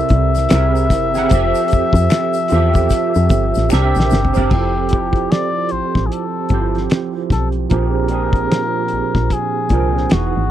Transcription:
Already playing: C3 C4 E4 A4 A#4 D5 E5
0.09 C2, kick, closed hi-hat
0.35 snare, closed hi-hat, shaker
0.49 C2 C3 C4 E4 G#4 A#4, finger snap, snare, closed hi-hat, shaker
0.54 E5
0.76 shaker
0.90 F#1, kick, snare, closed hi-hat, shaker
1.14 C3 C4 E4 G#4 A#4, snare, shaker
1.18 F#5
1.29 F1 F3 C4 G4 A4, kick, closed hi-hat, shaker
1.34 E5
1.55 shaker
1.68 closed hi-hat, shaker
1.73 F2, kick
1.93 F2, kick, closed hi-hat, shaker
2.10 finger snap, snare, closed hi-hat, shaker
2.34 shaker
2.48 C4 F4 G4, closed hi-hat, shaker
2.52 E2 A4 E5
2.74 kick, closed hi-hat, shaker
2.90 kick, closed hi-hat, shaker
3.15 F2, shaker
3.29 G1, kick, closed hi-hat, shaker
3.55 A1, snare, shaker
3.69 C2 C3 C4 D4 G4 A#4, finger snap, shaker
3.73 E5, snare
3.95 A#1, shaker
4.00 snare
4.10 G1, snare, shaker
4.25 floor tom
4.33 F#1 C3 C4 D4 A#4, shaker
4.38 D5, floor tom
4.49 F1 F3 C4 E4 G4, kick, crash
4.53 A4
4.89 F3 C4 E4, closed hi-hat
4.93 G4 C5, kick
5.13 kick, closed hi-hat
5.32 D5, finger snap, snare, closed hi-hat
5.69 A1 C5, closed hi-hat
5.95 A1, kick, snare
6.06 G#4
6.12 A4, closed hi-hat
6.49 G1 F3 C4 E4 G4, kick, closed hi-hat
6.54 C5
6.75 snare, closed hi-hat
6.90 finger snap, snare, closed hi-hat
7.30 B1 A4, kick, snare, closed hi-hat
7.52 closed hi-hat
7.69 A#1 A#2 F3 C4 D4 G4 A#4, kick, closed hi-hat
7.74 G#4
8.08 A#2 F3 C4 D4 G4, closed hi-hat
8.13 G#4
8.33 kick, closed hi-hat
8.51 finger snap, snare, closed hi-hat
8.88 closed hi-hat
8.93 A#1
9.15 A#1, kick, snare
9.30 G#4, kick, closed hi-hat
9.69 C2 A#2 F3 C4 D4, kick, closed hi-hat
9.73 A#4 G5
9.97 snare
10.09 E1 E3 B3 D#4 F#4, finger snap, snare, closed hi-hat
10.14 G#4
10.37 G#1

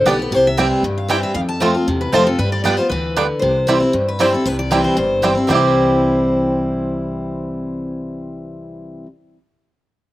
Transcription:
0.05 B1 D3 G3 B3 D4 G4 D5 G5
0.19 B3 G4 B4
0.31 C2 C3 C5
0.47 E5
0.57 E3 G3 C4 E4 C5 G5
0.83 G2
0.98 F5
1.08 E3 G3 C4 E4 C5 G5
1.23 E5
1.34 F2 F5
1.49 A5
1.60 F3 A3 C4 F4 C5 A5
1.74 C4 F4
1.87 E2 C3
2.01 B4
2.12 F2 F3 A3 C4 F4 C5 A5
2.26 C4 F4 A4
2.39 G2 G3 B4
2.52 D5
2.64 G3 B3 D4 F4 B4 D5 G5
2.77 B3 F4 C5
2.90 D2 E3 B4
3.16 D3 G3 B3 D4 F4 B4 G5
3.39 C2 C3 C5
3.67 E3 G3 C4 E4 C5 G5
3.80 C4 E4
3.93 G2
4.08 B4
4.19 E3 G3 C4 E4 C5 G5
4.32 C4 E4 A4
4.46 C2 C3 B4
4.59 D5
4.71 E3 G3 C4 E4 C5 G5
4.84 C5
4.97 G1 G2 C5
5.22 E3 G3 C4 E4 C5 G5
5.35 C4 E4
5.47 C2 C3 E3 G3 C4 E4 C5 G5
5.53 E4 G4

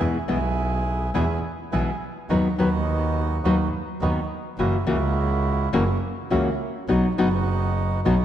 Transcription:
0.00 E2 B2 E3 G#3 B3 E4 G#4
0.28 B1 B2 E3 G#3 B3 E4 G#4
1.14 E2 B2 E3 G#3 B3 E4 G#4
1.72 B1 B2 E3 G#3 B3 E4 G#4
2.29 D#2 D#3 F#3 B3 D#4 F#4 B4
2.58 D#2 D#3 F#3 B3 D#4 F#4 B4
3.44 D#2 D#3 F#3 B3 D#4 F#4 B4
4.01 D#2 D#3 F#3 B3 D#4 F#4 B4
4.58 F#1 C#3 E3 A#3 C#4 E4 F#4
4.87 C#2 C#3 E3 A#3 C#4 E4 F#4
5.73 F#1 C#3 E3 A#3 C#4 E4 F#4
6.30 C#2 C#3 E3 A#3 C#4 E4 F#4
6.88 B1 B2 F#3 B3 D#4 F#4
7.17 F#1 B2 F#3 B3 D#4 F#4
8.04 B1 B2 F#3 B3 D#4 F#4

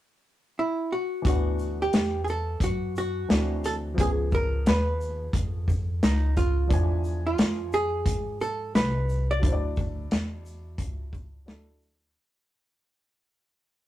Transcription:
0.59 E4
0.92 F#4
1.22 D2 E3 B3, kick, closed hi-hat
1.26 D4 F#4 F#5
1.59 shaker
1.82 G4
1.93 E2, snare, closed hi-hat
2.24 G#4, shaker
2.30 A4
2.60 F#2 F#4, kick, closed hi-hat
2.96 F#4, shaker
3.29 D2 E3 C4 D4 F#4, snare, closed hi-hat
3.64 A4, closed hi-hat, shaker
3.94 C#2 F3 B3, kick
3.98 C#4 G4 G#4, closed hi-hat
4.07 G#4
4.32 A#4, kick, shaker
4.66 D#2 B4, snare, closed hi-hat
5.01 shaker
5.33 F2, kick, closed hi-hat
5.68 kick, shaker
6.03 C#2 D#4, snare, closed hi-hat
6.37 F4, kick, closed hi-hat, shaker
6.67 E2 F3 D4, kick, closed hi-hat
6.71 E3 G#5
7.04 shaker
7.27 F4
7.38 snare, closed hi-hat
7.73 G#4, shaker
8.06 G#2, kick, closed hi-hat
8.41 A4, shaker
8.75 C2 B4, snare, closed hi-hat
9.09 shaker
9.31 D5
9.39 D2 F#3 D4, kick, closed hi-hat
9.44 E4 C5
9.52 D5
9.77 kick, shaker
10.11 E2, snare, closed hi-hat
10.46 shaker
10.78 C#2, kick, closed hi-hat
11.13 kick, shaker
11.46 D2 F#3 D4 E4 A4, snare, closed hi-hat
11.82 shaker

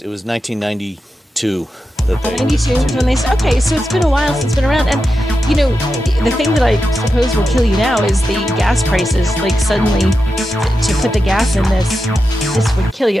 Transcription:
1.99 A1 A2 E4, kick, closed hi-hat
2.12 A2
2.24 A3, closed hi-hat
2.38 A2, closed hi-hat
2.50 E3, kick, snare, closed hi-hat
2.63 snare
2.75 A1 D3, closed hi-hat
2.89 A2 A4, closed hi-hat
3.00 A2, kick, closed hi-hat
3.14 A2, snare
3.22 A1 C4 A5, closed hi-hat
3.39 A2, closed hi-hat
3.51 A2, kick, snare, closed hi-hat
3.65 A2, snare
3.77 A3, closed hi-hat
3.90 A2, closed hi-hat
4.02 A1 E3, kick, closed hi-hat, open hi-hat
4.16 snare
4.27 D3, closed hi-hat
4.41 A2, closed hi-hat
4.53 kick, snare, closed hi-hat
4.67 A2
4.78 A1 C4, closed hi-hat
4.92 A2, closed hi-hat
5.04 A2, kick, closed hi-hat
5.17 A2
5.29 A1 A3, closed hi-hat
5.43 A2, snare, closed hi-hat
5.55 E3, kick, snare, closed hi-hat
5.68 A2
5.80 D3, snare, closed hi-hat
5.94 A2, closed hi-hat
6.06 A1, kick, closed hi-hat
6.19 A2
6.31 C4, closed hi-hat
6.45 A2, closed hi-hat
6.56 A2, kick, snare, closed hi-hat
6.70 A2, snare
6.82 A1 A3, closed hi-hat
6.95 A2, closed hi-hat
7.07 A2 E3, kick, closed hi-hat
7.21 snare
7.32 A1 D3, closed hi-hat
7.46 A2, closed hi-hat
7.57 kick, snare, closed hi-hat
7.71 A2, snare
7.83 C4, closed hi-hat
7.97 A2, closed hi-hat
8.08 A1 A2, kick, closed hi-hat, open hi-hat
8.22 A2, snare
8.34 A3, closed hi-hat
8.48 A2, closed hi-hat
8.60 E3, kick, snare, closed hi-hat
8.85 A1 D3, closed hi-hat
8.99 A2, closed hi-hat
9.11 A2, kick, closed hi-hat
9.13 closed hi-hat
9.24 A2
9.36 E3, closed hi-hat
9.50 A1 A2, kick, snare, closed hi-hat
9.61 A3, kick, snare, closed hi-hat
9.75 B2
9.86 G1 A2, snare, closed hi-hat
10.00 E2 A2, closed hi-hat
10.12 A1 A2, kick, closed hi-hat
10.26 A2
10.37 A3, closed hi-hat, open hi-hat
10.51 A2, closed hi-hat
10.63 E3, kick, snare, clap, closed hi-hat
10.77 snare
10.88 A1 D3, closed hi-hat, open hi-hat
11.02 A2, closed hi-hat
11.14 A2, kick, closed hi-hat
11.27 A2, snare
11.39 A1 C4, closed hi-hat, open hi-hat
11.53 A2, closed hi-hat
11.65 A2, kick, snare, clap, closed hi-hat
11.78 A2, snare
11.90 A3, closed hi-hat, open hi-hat
12.04 A2, closed hi-hat
12.16 A1 E3, kick, closed hi-hat, open hi-hat
12.30 snare
12.41 D3, closed hi-hat, open hi-hat
12.55 A2, closed hi-hat
12.66 kick, snare, clap, closed hi-hat
12.80 A2

